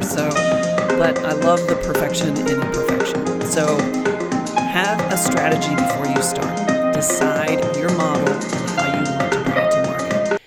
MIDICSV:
0, 0, Header, 1, 7, 480
1, 0, Start_track
1, 0, Key_signature, -4, "minor"
1, 0, Tempo, 526316
1, 337, Time_signature, 4, 2, 24, 8
1, 9463, End_track
2, 0, Start_track
2, 0, Title_t, "Synth keys"
2, 0, Program_c, 0, 88
2, 323, Note_on_c, 0, 75, 123
2, 805, Note_on_c, 0, 72, 106
2, 825, Note_off_c, 0, 75, 0
2, 1273, Note_off_c, 0, 72, 0
2, 1284, Note_on_c, 0, 72, 93
2, 2243, Note_on_c, 0, 70, 105
2, 2280, Note_off_c, 0, 72, 0
2, 2964, Note_on_c, 0, 68, 83
2, 2992, Note_off_c, 0, 70, 0
2, 3895, Note_off_c, 0, 68, 0
2, 4162, Note_on_c, 0, 80, 124
2, 4644, Note_on_c, 0, 77, 104
2, 4665, Note_off_c, 0, 80, 0
2, 5113, Note_off_c, 0, 77, 0
2, 5124, Note_on_c, 0, 77, 99
2, 6087, Note_on_c, 0, 75, 110
2, 6120, Note_off_c, 0, 77, 0
2, 6805, Note_on_c, 0, 72, 78
2, 6834, Note_off_c, 0, 75, 0
2, 7735, Note_off_c, 0, 72, 0
2, 8002, Note_on_c, 0, 77, 126
2, 8694, Note_off_c, 0, 77, 0
2, 8723, Note_on_c, 0, 75, 101
2, 9463, Note_off_c, 0, 75, 0
2, 9463, End_track
3, 0, Start_track
3, 0, Title_t, "Synth texture"
3, 0, Program_c, 1, 99
3, 0, Note_on_c, 1, 65, 79
3, 0, Note_on_c, 1, 77, 84
3, 338, Note_on_c, 1, 84, 87
3, 339, Note_on_c, 1, 63, 84
3, 349, Note_off_c, 1, 65, 0
3, 349, Note_off_c, 1, 77, 0
3, 9463, Note_off_c, 1, 63, 0
3, 9463, Note_off_c, 1, 84, 0
3, 9463, End_track
4, 0, Start_track
4, 0, Title_t, "Synth arpeggio sound"
4, 0, Program_c, 2, 84
4, 98, Note_on_c, 2, 49, 99
4, 182, Note_off_c, 2, 49, 0
4, 337, Note_on_c, 2, 53, 87
4, 422, Note_off_c, 2, 53, 0
4, 577, Note_on_c, 2, 53, 107
4, 628, Note_off_c, 2, 53, 0
4, 712, Note_on_c, 2, 56, 78
4, 811, Note_off_c, 2, 56, 0
4, 817, Note_on_c, 2, 60, 83
4, 868, Note_off_c, 2, 60, 0
4, 951, Note_on_c, 2, 60, 79
4, 1018, Note_off_c, 2, 60, 0
4, 1190, Note_on_c, 2, 65, 81
4, 1231, Note_off_c, 2, 65, 0
4, 1296, Note_on_c, 2, 60, 102
4, 1348, Note_off_c, 2, 60, 0
4, 1536, Note_on_c, 2, 60, 80
4, 1587, Note_off_c, 2, 60, 0
4, 1672, Note_on_c, 2, 53, 76
4, 1738, Note_off_c, 2, 53, 0
4, 1911, Note_on_c, 2, 53, 99
4, 1951, Note_off_c, 2, 53, 0
4, 2017, Note_on_c, 2, 56, 77
4, 2144, Note_off_c, 2, 56, 0
4, 2151, Note_on_c, 2, 60, 80
4, 2192, Note_off_c, 2, 60, 0
4, 2257, Note_on_c, 2, 60, 81
4, 2342, Note_off_c, 2, 60, 0
4, 2496, Note_on_c, 2, 65, 74
4, 2547, Note_off_c, 2, 65, 0
4, 2630, Note_on_c, 2, 60, 102
4, 2671, Note_off_c, 2, 60, 0
4, 2871, Note_on_c, 2, 60, 81
4, 2912, Note_off_c, 2, 60, 0
4, 2977, Note_on_c, 2, 53, 80
4, 3061, Note_off_c, 2, 53, 0
4, 3217, Note_on_c, 2, 53, 96
4, 3268, Note_off_c, 2, 53, 0
4, 3351, Note_on_c, 2, 56, 81
4, 3451, Note_off_c, 2, 56, 0
4, 3456, Note_on_c, 2, 60, 77
4, 3507, Note_off_c, 2, 60, 0
4, 3590, Note_on_c, 2, 60, 79
4, 3658, Note_off_c, 2, 60, 0
4, 3830, Note_on_c, 2, 65, 74
4, 3871, Note_off_c, 2, 65, 0
4, 3936, Note_on_c, 2, 60, 105
4, 3987, Note_off_c, 2, 60, 0
4, 4177, Note_on_c, 2, 60, 84
4, 4228, Note_off_c, 2, 60, 0
4, 4311, Note_on_c, 2, 53, 73
4, 4378, Note_off_c, 2, 53, 0
4, 4551, Note_on_c, 2, 53, 107
4, 4591, Note_off_c, 2, 53, 0
4, 4657, Note_on_c, 2, 56, 82
4, 4784, Note_off_c, 2, 56, 0
4, 4791, Note_on_c, 2, 60, 77
4, 4832, Note_off_c, 2, 60, 0
4, 4897, Note_on_c, 2, 60, 80
4, 4982, Note_off_c, 2, 60, 0
4, 5137, Note_on_c, 2, 65, 82
4, 5188, Note_off_c, 2, 65, 0
4, 5271, Note_on_c, 2, 60, 103
4, 5312, Note_off_c, 2, 60, 0
4, 5513, Note_on_c, 2, 60, 79
4, 5552, Note_off_c, 2, 60, 0
4, 5617, Note_on_c, 2, 53, 84
4, 5702, Note_off_c, 2, 53, 0
4, 5857, Note_on_c, 2, 53, 102
4, 5908, Note_off_c, 2, 53, 0
4, 5992, Note_on_c, 2, 56, 80
4, 6092, Note_off_c, 2, 56, 0
4, 6097, Note_on_c, 2, 60, 88
4, 6148, Note_off_c, 2, 60, 0
4, 6232, Note_on_c, 2, 60, 73
4, 6298, Note_off_c, 2, 60, 0
4, 6471, Note_on_c, 2, 65, 79
4, 6511, Note_off_c, 2, 65, 0
4, 6577, Note_on_c, 2, 60, 101
4, 6628, Note_off_c, 2, 60, 0
4, 6816, Note_on_c, 2, 60, 76
4, 6868, Note_off_c, 2, 60, 0
4, 6951, Note_on_c, 2, 53, 77
4, 7018, Note_off_c, 2, 53, 0
4, 7192, Note_on_c, 2, 53, 102
4, 7232, Note_off_c, 2, 53, 0
4, 7432, Note_on_c, 2, 53, 80
4, 7498, Note_off_c, 2, 53, 0
4, 7536, Note_on_c, 2, 56, 82
4, 7664, Note_off_c, 2, 56, 0
4, 7778, Note_on_c, 2, 53, 78
4, 7862, Note_off_c, 2, 53, 0
4, 7911, Note_on_c, 2, 53, 108
4, 7978, Note_off_c, 2, 53, 0
4, 8152, Note_on_c, 2, 56, 74
4, 8192, Note_off_c, 2, 56, 0
4, 8257, Note_on_c, 2, 49, 78
4, 8342, Note_off_c, 2, 49, 0
4, 8497, Note_on_c, 2, 49, 104
4, 8548, Note_off_c, 2, 49, 0
4, 8631, Note_on_c, 2, 61, 75
4, 8671, Note_off_c, 2, 61, 0
4, 8737, Note_on_c, 2, 56, 79
4, 8788, Note_off_c, 2, 56, 0
4, 8872, Note_on_c, 2, 56, 81
4, 8938, Note_off_c, 2, 56, 0
4, 9111, Note_on_c, 2, 61, 78
4, 9152, Note_off_c, 2, 61, 0
4, 9217, Note_on_c, 2, 56, 100
4, 9268, Note_off_c, 2, 56, 0
4, 9463, End_track
5, 0, Start_track
5, 0, Title_t, "Ambient pad"
5, 0, Program_c, 3, 92
5, 0, Note_on_c, 3, 51, 77
5, 0, Note_on_c, 3, 58, 71
5, 0, Note_on_c, 3, 61, 71
5, 0, Note_on_c, 3, 67, 86
5, 302, Note_off_c, 3, 51, 0
5, 302, Note_off_c, 3, 58, 0
5, 302, Note_off_c, 3, 61, 0
5, 303, Note_off_c, 3, 67, 0
5, 335, Note_on_c, 3, 48, 70
5, 335, Note_on_c, 3, 53, 77
5, 335, Note_on_c, 3, 68, 84
5, 336, Note_on_c, 3, 63, 71
5, 7980, Note_off_c, 3, 53, 0
5, 7980, Note_off_c, 3, 63, 0
5, 7980, Note_off_c, 3, 68, 0
5, 8018, Note_on_c, 3, 49, 80
5, 8018, Note_on_c, 3, 53, 73
5, 9463, Note_off_c, 3, 48, 0
5, 9463, Note_off_c, 3, 49, 0
5, 9463, Note_off_c, 3, 53, 0
5, 9463, End_track
6, 0, Start_track
6, 0, Title_t, "Acid bass"
6, 0, Program_c, 4, 38
6, 96, Note_on_c, 4, 29, 95
6, 254, Note_off_c, 4, 29, 0
6, 337, Note_on_c, 4, 29, 96
6, 990, Note_off_c, 4, 29, 0
6, 1055, Note_on_c, 4, 29, 102
6, 2430, Note_off_c, 4, 29, 0
6, 2977, Note_on_c, 4, 29, 104
6, 3938, Note_on_c, 4, 34, 97
6, 3951, Note_off_c, 4, 29, 0
6, 4831, Note_off_c, 4, 34, 0
6, 4898, Note_on_c, 4, 29, 106
6, 6271, Note_off_c, 4, 29, 0
6, 6818, Note_on_c, 4, 29, 106
6, 7538, Note_on_c, 4, 34, 94
6, 7552, Note_off_c, 4, 29, 0
6, 7912, Note_on_c, 4, 27, 86
6, 7926, Note_off_c, 4, 34, 0
6, 7976, Note_off_c, 4, 27, 0
6, 8017, Note_on_c, 4, 29, 98
6, 8671, Note_off_c, 4, 29, 0
6, 8738, Note_on_c, 4, 29, 104
6, 9463, Note_off_c, 4, 29, 0
6, 9463, End_track
7, 0, Start_track
7, 0, Title_t, "Drums"
7, 97, Note_on_c, 9, 42, 55
7, 164, Note_off_c, 9, 42, 0
7, 164, Note_on_c, 9, 42, 62
7, 255, Note_off_c, 9, 42, 0
7, 284, Note_on_c, 9, 42, 80
7, 336, Note_off_c, 9, 42, 0
7, 336, Note_on_c, 9, 42, 87
7, 336, Note_on_c, 9, 49, 101
7, 428, Note_off_c, 9, 42, 0
7, 428, Note_off_c, 9, 49, 0
7, 471, Note_on_c, 9, 36, 101
7, 562, Note_off_c, 9, 36, 0
7, 576, Note_on_c, 9, 42, 81
7, 667, Note_off_c, 9, 42, 0
7, 711, Note_on_c, 9, 36, 116
7, 712, Note_on_c, 9, 37, 81
7, 712, Note_on_c, 9, 42, 53
7, 802, Note_off_c, 9, 36, 0
7, 803, Note_off_c, 9, 37, 0
7, 803, Note_off_c, 9, 42, 0
7, 817, Note_on_c, 9, 37, 121
7, 817, Note_on_c, 9, 42, 81
7, 909, Note_off_c, 9, 37, 0
7, 909, Note_off_c, 9, 42, 0
7, 951, Note_on_c, 9, 36, 103
7, 952, Note_on_c, 9, 37, 64
7, 952, Note_on_c, 9, 42, 38
7, 1042, Note_off_c, 9, 36, 0
7, 1043, Note_off_c, 9, 37, 0
7, 1043, Note_off_c, 9, 42, 0
7, 1057, Note_on_c, 9, 37, 83
7, 1057, Note_on_c, 9, 42, 83
7, 1148, Note_off_c, 9, 37, 0
7, 1148, Note_off_c, 9, 42, 0
7, 1192, Note_on_c, 9, 42, 56
7, 1283, Note_off_c, 9, 42, 0
7, 1296, Note_on_c, 9, 36, 113
7, 1296, Note_on_c, 9, 42, 77
7, 1388, Note_off_c, 9, 36, 0
7, 1388, Note_off_c, 9, 42, 0
7, 1432, Note_on_c, 9, 37, 54
7, 1432, Note_on_c, 9, 42, 37
7, 1432, Note_on_c, 9, 82, 75
7, 1523, Note_off_c, 9, 37, 0
7, 1523, Note_off_c, 9, 42, 0
7, 1523, Note_off_c, 9, 82, 0
7, 1537, Note_on_c, 9, 36, 102
7, 1537, Note_on_c, 9, 37, 83
7, 1537, Note_on_c, 9, 42, 79
7, 1537, Note_on_c, 9, 45, 93
7, 1628, Note_off_c, 9, 36, 0
7, 1628, Note_off_c, 9, 37, 0
7, 1628, Note_off_c, 9, 42, 0
7, 1628, Note_off_c, 9, 45, 0
7, 1672, Note_on_c, 9, 42, 58
7, 1763, Note_off_c, 9, 42, 0
7, 1777, Note_on_c, 9, 36, 114
7, 1777, Note_on_c, 9, 37, 120
7, 1777, Note_on_c, 9, 42, 84
7, 1868, Note_off_c, 9, 36, 0
7, 1868, Note_off_c, 9, 37, 0
7, 1868, Note_off_c, 9, 42, 0
7, 1912, Note_on_c, 9, 42, 37
7, 2003, Note_off_c, 9, 42, 0
7, 2017, Note_on_c, 9, 36, 101
7, 2017, Note_on_c, 9, 42, 79
7, 2108, Note_off_c, 9, 36, 0
7, 2108, Note_off_c, 9, 42, 0
7, 2152, Note_on_c, 9, 42, 57
7, 2243, Note_off_c, 9, 42, 0
7, 2257, Note_on_c, 9, 42, 83
7, 2349, Note_off_c, 9, 42, 0
7, 2391, Note_on_c, 9, 36, 122
7, 2482, Note_off_c, 9, 36, 0
7, 2497, Note_on_c, 9, 42, 80
7, 2589, Note_off_c, 9, 42, 0
7, 2631, Note_on_c, 9, 36, 103
7, 2632, Note_on_c, 9, 37, 76
7, 2632, Note_on_c, 9, 42, 58
7, 2685, Note_off_c, 9, 37, 0
7, 2685, Note_on_c, 9, 37, 61
7, 2722, Note_off_c, 9, 36, 0
7, 2723, Note_off_c, 9, 42, 0
7, 2738, Note_off_c, 9, 37, 0
7, 2738, Note_on_c, 9, 37, 125
7, 2738, Note_on_c, 9, 42, 84
7, 2805, Note_off_c, 9, 37, 0
7, 2805, Note_on_c, 9, 37, 42
7, 2829, Note_off_c, 9, 42, 0
7, 2871, Note_on_c, 9, 36, 125
7, 2873, Note_on_c, 9, 42, 38
7, 2896, Note_off_c, 9, 37, 0
7, 2962, Note_off_c, 9, 36, 0
7, 2964, Note_off_c, 9, 42, 0
7, 2978, Note_on_c, 9, 42, 87
7, 3069, Note_off_c, 9, 42, 0
7, 3111, Note_on_c, 9, 36, 110
7, 3113, Note_on_c, 9, 42, 57
7, 3113, Note_on_c, 9, 45, 84
7, 3202, Note_off_c, 9, 36, 0
7, 3204, Note_off_c, 9, 42, 0
7, 3204, Note_off_c, 9, 45, 0
7, 3219, Note_on_c, 9, 42, 81
7, 3253, Note_off_c, 9, 42, 0
7, 3253, Note_on_c, 9, 42, 61
7, 3286, Note_off_c, 9, 42, 0
7, 3286, Note_on_c, 9, 42, 51
7, 3320, Note_off_c, 9, 42, 0
7, 3320, Note_on_c, 9, 42, 43
7, 3354, Note_off_c, 9, 42, 0
7, 3354, Note_on_c, 9, 37, 54
7, 3354, Note_on_c, 9, 42, 38
7, 3354, Note_on_c, 9, 82, 76
7, 3380, Note_off_c, 9, 42, 0
7, 3380, Note_on_c, 9, 42, 29
7, 3406, Note_off_c, 9, 42, 0
7, 3406, Note_on_c, 9, 42, 25
7, 3433, Note_off_c, 9, 42, 0
7, 3433, Note_on_c, 9, 42, 19
7, 3445, Note_off_c, 9, 37, 0
7, 3445, Note_off_c, 9, 82, 0
7, 3457, Note_on_c, 9, 36, 121
7, 3460, Note_off_c, 9, 42, 0
7, 3460, Note_on_c, 9, 37, 82
7, 3460, Note_on_c, 9, 42, 83
7, 3548, Note_off_c, 9, 36, 0
7, 3551, Note_off_c, 9, 37, 0
7, 3551, Note_off_c, 9, 42, 0
7, 3593, Note_on_c, 9, 42, 59
7, 3685, Note_off_c, 9, 42, 0
7, 3697, Note_on_c, 9, 36, 108
7, 3699, Note_on_c, 9, 37, 127
7, 3699, Note_on_c, 9, 42, 86
7, 3788, Note_off_c, 9, 36, 0
7, 3790, Note_off_c, 9, 37, 0
7, 3790, Note_off_c, 9, 42, 0
7, 3834, Note_on_c, 9, 37, 37
7, 3834, Note_on_c, 9, 42, 38
7, 3925, Note_off_c, 9, 37, 0
7, 3925, Note_off_c, 9, 42, 0
7, 3937, Note_on_c, 9, 36, 114
7, 3938, Note_on_c, 9, 42, 81
7, 4028, Note_off_c, 9, 36, 0
7, 4030, Note_off_c, 9, 42, 0
7, 4073, Note_on_c, 9, 42, 54
7, 4073, Note_on_c, 9, 82, 75
7, 4165, Note_off_c, 9, 42, 0
7, 4165, Note_off_c, 9, 82, 0
7, 4178, Note_on_c, 9, 36, 117
7, 4178, Note_on_c, 9, 42, 80
7, 4269, Note_off_c, 9, 36, 0
7, 4269, Note_off_c, 9, 42, 0
7, 4419, Note_on_c, 9, 42, 83
7, 4510, Note_off_c, 9, 42, 0
7, 4552, Note_on_c, 9, 36, 122
7, 4553, Note_on_c, 9, 37, 75
7, 4553, Note_on_c, 9, 42, 52
7, 4643, Note_off_c, 9, 36, 0
7, 4644, Note_off_c, 9, 37, 0
7, 4644, Note_off_c, 9, 42, 0
7, 4659, Note_on_c, 9, 42, 82
7, 4750, Note_off_c, 9, 42, 0
7, 4792, Note_on_c, 9, 36, 112
7, 4793, Note_on_c, 9, 37, 60
7, 4793, Note_on_c, 9, 42, 38
7, 4883, Note_off_c, 9, 36, 0
7, 4884, Note_off_c, 9, 37, 0
7, 4884, Note_off_c, 9, 42, 0
7, 4898, Note_on_c, 9, 37, 81
7, 4898, Note_on_c, 9, 42, 86
7, 4989, Note_off_c, 9, 37, 0
7, 4989, Note_off_c, 9, 42, 0
7, 5032, Note_on_c, 9, 36, 126
7, 5033, Note_on_c, 9, 42, 54
7, 5123, Note_off_c, 9, 36, 0
7, 5125, Note_off_c, 9, 42, 0
7, 5139, Note_on_c, 9, 42, 77
7, 5230, Note_off_c, 9, 42, 0
7, 5272, Note_on_c, 9, 36, 111
7, 5274, Note_on_c, 9, 37, 50
7, 5274, Note_on_c, 9, 42, 37
7, 5274, Note_on_c, 9, 82, 79
7, 5363, Note_off_c, 9, 36, 0
7, 5365, Note_off_c, 9, 37, 0
7, 5365, Note_off_c, 9, 42, 0
7, 5365, Note_off_c, 9, 82, 0
7, 5379, Note_on_c, 9, 37, 76
7, 5379, Note_on_c, 9, 42, 80
7, 5379, Note_on_c, 9, 45, 89
7, 5470, Note_off_c, 9, 37, 0
7, 5470, Note_off_c, 9, 42, 0
7, 5470, Note_off_c, 9, 45, 0
7, 5513, Note_on_c, 9, 42, 55
7, 5605, Note_off_c, 9, 42, 0
7, 5617, Note_on_c, 9, 36, 125
7, 5619, Note_on_c, 9, 37, 124
7, 5619, Note_on_c, 9, 42, 85
7, 5709, Note_off_c, 9, 36, 0
7, 5710, Note_off_c, 9, 37, 0
7, 5710, Note_off_c, 9, 42, 0
7, 5753, Note_on_c, 9, 42, 37
7, 5844, Note_off_c, 9, 42, 0
7, 5858, Note_on_c, 9, 36, 113
7, 5858, Note_on_c, 9, 42, 79
7, 5949, Note_off_c, 9, 36, 0
7, 5949, Note_off_c, 9, 42, 0
7, 5993, Note_on_c, 9, 42, 53
7, 6084, Note_off_c, 9, 42, 0
7, 6097, Note_on_c, 9, 36, 127
7, 6098, Note_on_c, 9, 42, 83
7, 6189, Note_off_c, 9, 36, 0
7, 6189, Note_off_c, 9, 42, 0
7, 6337, Note_on_c, 9, 36, 110
7, 6428, Note_off_c, 9, 36, 0
7, 6473, Note_on_c, 9, 37, 75
7, 6473, Note_on_c, 9, 42, 53
7, 6564, Note_off_c, 9, 37, 0
7, 6564, Note_off_c, 9, 42, 0
7, 6578, Note_on_c, 9, 37, 124
7, 6578, Note_on_c, 9, 42, 76
7, 6669, Note_off_c, 9, 37, 0
7, 6669, Note_off_c, 9, 42, 0
7, 6712, Note_on_c, 9, 36, 123
7, 6713, Note_on_c, 9, 42, 38
7, 6803, Note_off_c, 9, 36, 0
7, 6804, Note_off_c, 9, 42, 0
7, 6818, Note_on_c, 9, 42, 77
7, 6910, Note_off_c, 9, 42, 0
7, 6952, Note_on_c, 9, 36, 108
7, 6953, Note_on_c, 9, 42, 52
7, 6953, Note_on_c, 9, 45, 82
7, 7043, Note_off_c, 9, 36, 0
7, 7044, Note_off_c, 9, 42, 0
7, 7044, Note_off_c, 9, 45, 0
7, 7058, Note_on_c, 9, 42, 77
7, 7149, Note_off_c, 9, 42, 0
7, 7192, Note_on_c, 9, 36, 127
7, 7193, Note_on_c, 9, 37, 49
7, 7193, Note_on_c, 9, 42, 35
7, 7193, Note_on_c, 9, 82, 84
7, 7283, Note_off_c, 9, 36, 0
7, 7284, Note_off_c, 9, 37, 0
7, 7284, Note_off_c, 9, 42, 0
7, 7284, Note_off_c, 9, 82, 0
7, 7298, Note_on_c, 9, 37, 76
7, 7298, Note_on_c, 9, 42, 77
7, 7389, Note_off_c, 9, 37, 0
7, 7389, Note_off_c, 9, 42, 0
7, 7432, Note_on_c, 9, 36, 111
7, 7433, Note_on_c, 9, 42, 53
7, 7523, Note_off_c, 9, 36, 0
7, 7524, Note_off_c, 9, 42, 0
7, 7538, Note_on_c, 9, 37, 125
7, 7538, Note_on_c, 9, 42, 77
7, 7606, Note_off_c, 9, 42, 0
7, 7606, Note_on_c, 9, 42, 37
7, 7630, Note_off_c, 9, 37, 0
7, 7673, Note_on_c, 9, 37, 15
7, 7673, Note_on_c, 9, 82, 78
7, 7697, Note_off_c, 9, 42, 0
7, 7699, Note_off_c, 9, 37, 0
7, 7699, Note_on_c, 9, 37, 18
7, 7726, Note_off_c, 9, 37, 0
7, 7726, Note_on_c, 9, 37, 20
7, 7744, Note_off_c, 9, 82, 0
7, 7744, Note_on_c, 9, 82, 63
7, 7753, Note_off_c, 9, 37, 0
7, 7753, Note_on_c, 9, 37, 21
7, 7777, Note_on_c, 9, 36, 126
7, 7779, Note_off_c, 9, 37, 0
7, 7779, Note_on_c, 9, 37, 25
7, 7779, Note_on_c, 9, 42, 79
7, 7812, Note_off_c, 9, 37, 0
7, 7812, Note_on_c, 9, 37, 26
7, 7824, Note_off_c, 9, 82, 0
7, 7824, Note_on_c, 9, 82, 49
7, 7847, Note_off_c, 9, 37, 0
7, 7847, Note_on_c, 9, 37, 29
7, 7868, Note_off_c, 9, 36, 0
7, 7871, Note_off_c, 9, 42, 0
7, 7880, Note_off_c, 9, 37, 0
7, 7880, Note_on_c, 9, 37, 30
7, 7913, Note_off_c, 9, 82, 0
7, 7913, Note_on_c, 9, 42, 52
7, 7913, Note_on_c, 9, 82, 77
7, 7972, Note_off_c, 9, 37, 0
7, 8004, Note_off_c, 9, 42, 0
7, 8004, Note_off_c, 9, 82, 0
7, 8018, Note_on_c, 9, 42, 76
7, 8110, Note_off_c, 9, 42, 0
7, 8151, Note_on_c, 9, 36, 103
7, 8242, Note_off_c, 9, 36, 0
7, 8258, Note_on_c, 9, 42, 77
7, 8349, Note_off_c, 9, 42, 0
7, 8391, Note_on_c, 9, 36, 121
7, 8393, Note_on_c, 9, 37, 75
7, 8393, Note_on_c, 9, 42, 51
7, 8483, Note_off_c, 9, 36, 0
7, 8484, Note_off_c, 9, 37, 0
7, 8484, Note_off_c, 9, 42, 0
7, 8499, Note_on_c, 9, 37, 124
7, 8499, Note_on_c, 9, 42, 79
7, 8590, Note_off_c, 9, 37, 0
7, 8590, Note_off_c, 9, 42, 0
7, 8631, Note_on_c, 9, 36, 104
7, 8633, Note_on_c, 9, 37, 27
7, 8633, Note_on_c, 9, 42, 34
7, 8654, Note_off_c, 9, 37, 0
7, 8654, Note_on_c, 9, 37, 32
7, 8675, Note_off_c, 9, 37, 0
7, 8675, Note_on_c, 9, 37, 38
7, 8696, Note_off_c, 9, 37, 0
7, 8696, Note_on_c, 9, 37, 45
7, 8718, Note_off_c, 9, 37, 0
7, 8718, Note_on_c, 9, 37, 51
7, 8722, Note_off_c, 9, 36, 0
7, 8725, Note_off_c, 9, 42, 0
7, 8739, Note_off_c, 9, 37, 0
7, 8739, Note_on_c, 9, 37, 74
7, 8830, Note_off_c, 9, 37, 0
7, 8873, Note_on_c, 9, 42, 53
7, 8964, Note_off_c, 9, 42, 0
7, 8977, Note_on_c, 9, 36, 118
7, 8978, Note_on_c, 9, 42, 74
7, 9068, Note_off_c, 9, 36, 0
7, 9069, Note_off_c, 9, 42, 0
7, 9113, Note_on_c, 9, 37, 50
7, 9113, Note_on_c, 9, 42, 34
7, 9113, Note_on_c, 9, 82, 83
7, 9204, Note_off_c, 9, 37, 0
7, 9204, Note_off_c, 9, 42, 0
7, 9204, Note_off_c, 9, 82, 0
7, 9217, Note_on_c, 9, 36, 106
7, 9218, Note_on_c, 9, 37, 77
7, 9218, Note_on_c, 9, 42, 76
7, 9218, Note_on_c, 9, 45, 94
7, 9308, Note_off_c, 9, 36, 0
7, 9309, Note_off_c, 9, 37, 0
7, 9309, Note_off_c, 9, 42, 0
7, 9309, Note_off_c, 9, 45, 0
7, 9353, Note_on_c, 9, 42, 53
7, 9405, Note_on_c, 9, 37, 120
7, 9444, Note_off_c, 9, 42, 0
7, 9463, Note_off_c, 9, 37, 0
7, 9463, End_track
0, 0, End_of_file